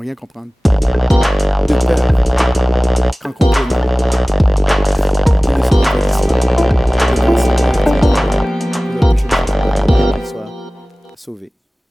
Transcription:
0.65 G1, kick, closed hi-hat
0.82 B1, closed hi-hat
0.94 cross-stick
1.10 G1 B3 F4 G4 A#4, kick, closed hi-hat
1.23 clap, closed hi-hat
1.40 closed hi-hat
1.68 B1, closed hi-hat
1.81 closed hi-hat
1.97 closed hi-hat
2.09 kick, cross-stick
2.26 closed hi-hat
2.38 clap, closed hi-hat
2.55 B1, closed hi-hat
2.84 closed hi-hat
2.96 closed hi-hat
3.12 closed hi-hat
3.25 cross-stick
3.41 B3 F4 G4 A#4, kick, closed hi-hat
3.54 clap, closed hi-hat
3.70 B1, closed hi-hat
3.83 cross-stick
3.99 closed hi-hat
4.12 clap, closed hi-hat
4.28 G1, closed hi-hat
4.40 G1, kick
4.57 closed hi-hat
4.69 clap, closed hi-hat
4.85 closed hi-hat
4.89 closed hi-hat
4.92 closed hi-hat
4.95 G1, closed hi-hat
4.98 closed hi-hat
5.02 closed hi-hat
5.06 closed hi-hat
5.10 closed hi-hat
5.14 closed hi-hat
5.26 G1 F3 A#3 B3 G4 A#4, kick, closed hi-hat
5.43 B1, closed hi-hat
5.56 cross-stick
5.71 G1 B3 F4 G4 A#4, kick, closed hi-hat
5.84 clap, closed hi-hat
6.01 closed hi-hat
6.03 closed hi-hat
6.09 closed hi-hat
6.13 closed hi-hat
6.18 closed hi-hat
6.23 closed hi-hat
6.29 B1, closed hi-hat
6.42 closed hi-hat
6.58 F4, closed hi-hat
6.71 kick, cross-stick
6.87 closed hi-hat
6.93 closed hi-hat
7.00 clap, closed hi-hat
7.08 closed hi-hat
7.16 B1, closed hi-hat
7.28 F4
7.45 closed hi-hat
7.58 closed hi-hat
7.74 G1, closed hi-hat
7.86 G1 D4, cross-stick
8.02 B3 D4 F4 G4 A#4, kick, closed hi-hat
8.15 clap, closed hi-hat
8.32 closed hi-hat
8.44 cross-stick
8.61 closed hi-hat
8.73 clap, closed hi-hat
9.02 B3 F4 G4 A#4, kick
9.18 closed hi-hat
9.31 F1, clap, closed hi-hat
9.47 G1, closed hi-hat
9.76 closed hi-hat
9.88 G1 F3 A#3 B3 F4 G4 A#4, kick

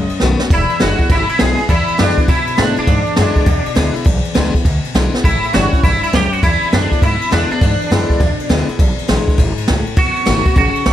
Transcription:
Already playing: F#2 D#5
0.09 muted upright bass stroke, ride
0.20 B1 D#3 A3 B3 F#4, snare
0.39 B3 F#4, snare
0.50 E1 E2 E4, kick, crash
0.69 muted upright bass stroke, ride
0.79 F#1 D3 G#3 B3 E4 F#4, snare, ride
0.99 B3 E4, kick, ride
1.09 G#1 B2 E4, kick, ride
1.29 E4, muted upright bass stroke, ride
1.39 B1 D3 G#3 B3 E4 G#4, snare, ride
1.58 B3 E4, ride
1.69 E2 E4, kick, ride
1.88 muted upright bass stroke, ride
1.98 F#2 D3 G#3 B3 D4 E4, snare, ride
2.17 B3 E4, muted upright bass stroke, kick, ride
2.28 G#2 B2 E4, kick, ride
2.47 muted upright bass stroke, ride
2.57 A2 D3 G#3 B3 D4 E4, snare, ride
2.76 B3 D4 E4, muted upright bass stroke, ride
2.87 E2 G#2, kick, ride
3.06 muted upright bass stroke, ride
3.16 F#2 D3 G#3 B3 E4, snare, ride
3.36 kick, ride
3.46 E2 B2, kick, ride
3.66 muted upright bass stroke, ride
3.75 D2 D3 G#3 B3 E4, snare, ride
3.94 B3 E4, muted upright bass stroke, ride
4.05 B1 E2, kick, ride
4.25 muted upright bass stroke, ride
4.34 C#2 D3 G#3 B3 E4, snare, ride
4.54 E4, kick, ride
4.65 D2 B2, kick, ride
4.84 muted upright bass stroke, ride
4.94 B1 D3 G#3 B3 E4, snare, ride
5.14 B3 E4, snare
5.24 A1 A2 E4, kick, ride
5.43 muted upright bass stroke, ride
5.53 G1 E3 G3 C#4 E4 F#4, snare, ride
5.73 C#4 E4, kick, ride
5.84 A1 G2 E4, kick, ride
6.03 E4, muted upright bass stroke, ride
6.13 C#2 F#2 G4, snare, ride
6.33 F#4, muted upright bass stroke, ride
6.43 E2 E4, kick, ride
6.63 muted upright bass stroke, ride
6.72 F#2 D3 G#3 B3 D4 E4, snare, ride
6.91 B3 E4, kick, ride
7.02 G#2 B2 E4, kick, ride
7.21 muted upright bass stroke, ride
7.31 E2 D3 G#3 B3 D4 E4, snare, ride
7.51 B3 D4 E4, muted upright bass stroke, ride
7.61 E2 G#2, kick, ride
7.80 muted upright bass stroke, ride
7.91 F#2 D3 G#3 B3 E4, snare, ride
8.10 kick, ride
8.20 E2 B2, kick, ride
8.39 muted upright bass stroke, ride
8.49 D2 D3 G#3 B3 E4, snare, ride
8.68 B3 E4, muted upright bass stroke, ride
8.79 B1 E2, kick, ride
8.98 muted upright bass stroke, ride
9.08 A1 D3 G#3 B3 E4, snare, ride
9.28 muted upright bass stroke, kick, ride
9.38 G#1 G#2, kick, ride
9.57 muted upright bass stroke, ride
9.68 C#2 A2, snare, ride
9.87 muted upright bass stroke, ride
9.97 B1 B2 F#4, kick, ride
10.16 ride
10.26 G#1 D#3 A3 B3 F#4, snare, ride
10.45 B3 F#4, kick, ride
10.56 A1 C#3 F#4, kick, ride
10.75 muted upright bass stroke, ride
10.85 B1 B2, snare, ride

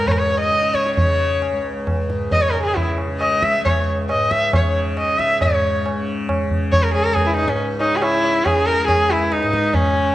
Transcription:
Already playing: C#2 C#3
0.00 G#2
0.07 C#5, tabla na, tabla ge
0.12 A#4
0.18 C#5
0.30 tabla te
0.41 D#5
0.50 C#3, tabla te
0.63 tabla te
0.74 C#5, tabla ke
0.86 tabla te
0.97 C#5, tabla tin, tabla ge
1.02 C#3
1.42 tabla na
1.52 C#2
1.87 tabla na, tabla ge
2.04 G#2
2.10 tabla te
2.31 D#5, tabla tin, tabla ge
2.42 C#5
2.52 A#4, tabla na
2.57 C#3
2.63 G#4
2.75 E4, tabla tin, tabla ge
2.98 tabla na
3.07 C#3
3.21 D#5, tabla na
3.42 E5, tabla ke
3.61 C#2
3.65 C#5, tabla na, tabla ge
4.09 G#2 D#5, tabla na
4.31 E5, tabla ke
4.53 C#5, tabla na, tabla ge
4.61 C#3
4.97 D#5, tabla na
5.13 C#3
5.19 E5, tabla ke
5.41 G#2 C#5, tabla tin, tabla ge
5.86 tabla na
5.93 C#3
6.29 tabla na, tabla ge
6.43 C#3
6.50 tabla ge
6.72 C#5, tabla tin, tabla ge
6.83 A#4
6.93 C#2 G#4, tabla na
7.04 A#4
7.14 G#4, tabla tin, tabla ge
7.25 E4 G#4
7.36 D#4, tabla na
7.43 G#2
7.48 C#4, tabla ke
7.58 tabla tin
7.80 D#4, tabla na
7.93 C#3 G#4
8.02 E4, tabla na
8.24 tabla na
8.43 C#3 G#4, tabla na, tabla ge
8.66 A#4, tabla te
8.87 G#4, tabla na, tabla ge
8.94 C#2
9.10 E4, tabla te
9.32 D#4, tabla te
9.42 G#2, tabla te
9.53 tabla ke
9.64 tabla te
9.74 C#4, tabla tin, tabla ge
9.93 C#3

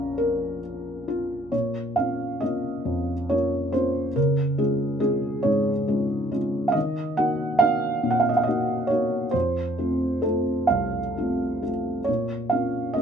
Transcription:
Already playing: A#1 A#2 F3 C#4 C#5 F5 A#5
0.18 A#4
1.08 F4
1.52 A#2 C#5
1.96 A#3 C#4 F4 F5
2.40 A#3 C#4 F4 D#5
2.85 F2
3.29 A#3 C#4 F4 C#5
3.72 A#3 C#4 F4 C5
4.16 C#3 A#4
4.58 G#3 C#4 F4 G#4
5.00 G#3 C#4 F4 G#4
5.43 G#2 C#5
5.88 G#3 C#4 F4
6.31 G#3 C#4 F4
6.68 F5
6.72 D#3 D#5
7.17 A#3 D#4 F#4 F#5
7.59 A#3 D#4 F#4 F5
8.03 A#2
8.11 F#5
8.20 F5
8.29 D#5
8.37 F5
8.43 A#3 D#4 D#5
8.47 F#4
8.87 A#3 D#4 C#5
8.91 F#4
9.31 F2 C5
9.78 A3 C4 F4
10.22 A3 C4 F4 A4
10.67 C2 F5
11.17 A3 C4 F4
11.62 A3 C4 F4
12.04 A#2 C#5
12.50 A#3 C#4 F4 F5
12.94 A#3 C#4 F4 D#5

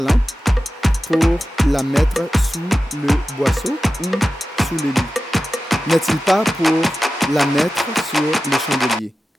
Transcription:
0.10 kick, clap, closed hi-hat
0.28 closed hi-hat
0.47 kick, cross-stick, clap, closed hi-hat
0.57 cross-stick
0.66 closed hi-hat
0.85 kick, clap, closed hi-hat
0.94 closed hi-hat
1.04 closed hi-hat
1.13 cross-stick
1.22 kick, clap, closed hi-hat
1.41 closed hi-hat
1.60 kick, clap, closed hi-hat
1.79 closed hi-hat
1.97 kick, clap, closed hi-hat
2.16 cross-stick, closed hi-hat
2.35 kick, clap, closed hi-hat
2.44 closed hi-hat
2.54 closed hi-hat
2.72 kick, clap, closed hi-hat
2.91 closed hi-hat
3.10 kick, clap, closed hi-hat
3.28 closed hi-hat
3.47 kick, cross-stick, clap, closed hi-hat
3.57 cross-stick
3.66 closed hi-hat
3.84 kick, clap, closed hi-hat
3.94 closed hi-hat
4.04 closed hi-hat
4.13 cross-stick
4.22 kick, clap, closed hi-hat
4.41 closed hi-hat
4.59 kick, clap, closed hi-hat
4.79 closed hi-hat
4.97 kick, clap, closed hi-hat
5.16 cross-stick, closed hi-hat
5.34 kick, clap, closed hi-hat
5.44 closed hi-hat
5.53 cross-stick, closed hi-hat
5.72 kick, clap, closed hi-hat
5.91 clap, closed hi-hat
6.09 kick, clap, closed hi-hat
6.28 clap, closed hi-hat
6.47 kick, clap, closed hi-hat
6.66 clap, closed hi-hat
6.84 kick, clap, closed hi-hat
6.94 closed hi-hat
7.03 clap, closed hi-hat
7.22 kick, clap, closed hi-hat
7.41 clap, closed hi-hat
7.59 kick, clap, closed hi-hat
7.78 clap, closed hi-hat
7.97 kick, clap, closed hi-hat
8.16 clap, closed hi-hat
8.35 kick, clap, closed hi-hat
8.44 closed hi-hat
8.54 clap, closed hi-hat
8.72 kick, clap, closed hi-hat
8.82 clap
8.91 clap, closed hi-hat

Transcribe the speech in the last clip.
lampe pour la mettre sous le boisseau ou sous le lit N'est-il pas pour la mettre sur le chandelier?